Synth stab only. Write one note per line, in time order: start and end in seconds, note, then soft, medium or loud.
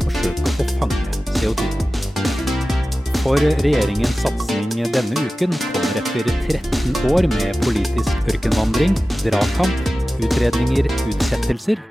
0.14 0.27 C4 medium
0.14 0.27 D4 medium
0.14 0.27 F4 medium
0.14 0.27 A4 loud
0.90 1.02 A#3 loud
0.90 1.01 D4 medium
0.90 1.01 F4 medium
0.90 1.01 G4 loud
1.58 1.69 A#3 medium
1.58 1.69 D4 medium
1.58 1.69 F4 medium
1.58 1.69 G4 loud
2.16 2.23 A#3 medium
2.16 2.23 D4 medium
2.16 2.23 F4 medium
2.16 2.23 G4 medium
2.25 2.41 A#3 loud
2.25 2.41 D4 medium
2.25 2.41 F4 medium
2.25 2.41 G4 loud
2.47 2.67 A#3 loud
2.47 2.67 C4 medium
2.47 2.67 E4 medium
2.47 2.67 G4 loud
2.70 2.81 A#3 medium
2.70 2.81 C4 medium
2.70 2.81 E4 medium
2.70 2.81 G4 medium
3.37 3.48 A#3 medium
3.37 3.48 C4 medium
3.37 3.48 E4 medium
3.37 3.48 A4 medium
3.73 3.86 A#3 medium
3.73 3.86 C4 medium
3.73 3.85 E4 medium
3.73 3.86 G4 loud
4.49 4.60 A#3 medium
4.49 4.60 C4 medium
4.49 4.60 D4 medium
4.49 4.60 A4 loud
5.16 5.27 A#3 medium
5.16 5.27 C4 medium
5.16 5.27 D4 medium
5.16 5.27 A4 medium
5.61 5.72 A#3 medium
5.61 5.72 C4 medium
5.61 5.72 D4 medium
5.61 5.72 C5 medium
5.74 6.03 A#3 loud
5.74 6.03 C4 medium
5.74 6.03 D4 medium
5.74 6.03 A4 loud
6.05 6.26 A#3 medium
6.05 6.26 C4 medium
6.05 6.26 D4 medium
6.05 6.26 A4 medium
6.28 6.39 C4 medium
6.28 6.39 D4 medium
6.28 6.39 F4 medium
6.28 6.39 A4 loud
6.95 7.06 C4 medium
6.95 7.06 D4 medium
6.95 7.06 F4 medium
6.95 7.06 C5 medium
7.31 7.44 C4 medium
7.31 7.44 D4 medium
7.31 7.44 F4 medium
7.31 7.44 A4 loud
8.07 8.18 A#3 medium
8.07 8.18 D4 medium
8.07 8.18 F4 medium
8.07 8.18 G4 loud
8.74 8.85 A#3 medium
8.74 8.85 D4 medium
8.74 8.85 F4 medium
8.74 8.85 G4 loud
9.32 9.40 A#3 medium
9.32 9.40 D4 medium
9.32 9.40 F4 medium
9.32 9.40 G4 medium
9.41 9.57 A#3 medium
9.41 9.57 D4 medium
9.41 9.57 F4 medium
9.41 9.57 G4 loud
9.64 9.84 A#3 loud
9.64 9.84 C4 medium
9.64 9.84 E4 medium
9.64 9.84 G4 loud
9.86 9.97 A#3 medium
9.86 9.97 C4 medium
9.86 9.97 E4 medium
9.86 9.97 G4 medium
10.53 10.64 A#3 medium
10.53 10.64 C4 medium
10.53 10.64 E4 medium
10.53 10.64 A4 medium
10.89 11.02 A#3 medium
10.89 11.02 C4 medium
10.89 11.02 E4 medium
10.89 11.02 G4 loud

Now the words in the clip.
å forsøke å fange CO2. For regjeringens satsing denne uken kommer etter 13 år med politisk ørkenvandring, dragkamp, utredninger, utsettelser